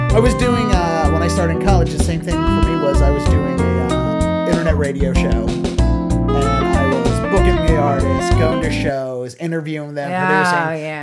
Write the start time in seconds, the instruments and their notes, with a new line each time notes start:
Already playing: upright bass B2, tenor saxophone D4
0.08 tine electric piano B2 D#3 A3 D4 G4, tenor saxophone C4, kick, closed hi-hat
0.26 kick
0.41 upright bass G2, tenor saxophone B3, closed hi-hat
0.57 muted upright bass stroke
0.73 upright bass E2, tine electric piano E3 G3 B3 D4 F#4, tenor saxophone D4, kick, closed hi-hat
1.04 upright bass E2, tine electric piano E3 G3 B3 D4 G4, closed hi-hat
1.36 closed hi-hat
1.52 tine electric piano E3 G3 B3 D4 F#4
1.67 upright bass B1, closed hi-hat
1.85 snare
1.99 upright bass E2, snare, closed hi-hat
2.16 muted upright bass stroke
2.31 upright bass E2, tenor saxophone E4, closed hi-hat
2.47 upright bass G2
2.62 tine electric piano E3 G3 B3 D4 F#4, upright bass E3, kick, closed hi-hat
2.94 upright bass B1, tenor saxophone D4, closed hi-hat
3.11 muted upright bass stroke
3.25 upright bass F2, tine electric piano F3 A3 C4 D#4 F#4, tenor saxophone C4, kick, closed hi-hat
3.42 muted upright bass stroke
3.57 upright bass F2, tine electric piano F3 C4 D#4 F#4 A4, tenor saxophone A#3, closed hi-hat
3.88 upright bass C2, tenor saxophone D#4, closed hi-hat
4.05 tine electric piano F3 A3 C4 D#4 A4
4.20 upright bass F2, closed hi-hat
4.52 muted upright bass stroke, snare, closed hi-hat
4.69 upright bass F2
4.84 closed hi-hat
5.00 upright bass F3
5.15 tine electric piano F3 A3 C4 D#4 F4, kick, closed hi-hat
5.32 kick
5.47 upright bass D3, snare
5.63 muted upright bass stroke, snare
5.78 upright bass A#1, tine electric piano F3 A3 C4 D4 E4, kick, closed hi-hat, splash
6.10 upright bass A#1, tine electric piano F3 A3 C4 D4 E4, closed hi-hat
6.28 tenor saxophone G#4
6.42 tenor saxophone A4, closed hi-hat
6.58 tine electric piano F3 A3 C4 D4 E4, tenor saxophone F4
6.73 upright bass F2, tenor saxophone D4, closed hi-hat
6.91 tenor saxophone A#3, snare
7.05 upright bass A#1, snare, closed hi-hat
7.09 tenor saxophone A3
7.24 tenor saxophone D4
7.36 upright bass A#1, tenor saxophone F4, closed hi-hat
7.53 upright bass D2, tenor saxophone D#4
7.67 upright bass A#2, tine electric piano F3 A3 C4 D4 F4, kick, closed hi-hat
7.71 tenor saxophone E4
7.88 tenor saxophone A3
7.99 upright bass F2, tenor saxophone C4, closed hi-hat
8.16 tenor saxophone F4, muted upright bass stroke
8.30 upright bass A1, tine electric piano G3 A3 B3 C4 E4, kick, closed hi-hat
8.35 tenor saxophone F#4
8.46 muted upright bass stroke
8.52 tenor saxophone C4
8.62 upright bass A1, tine electric piano G3 A3 B3 C4 D4, closed hi-hat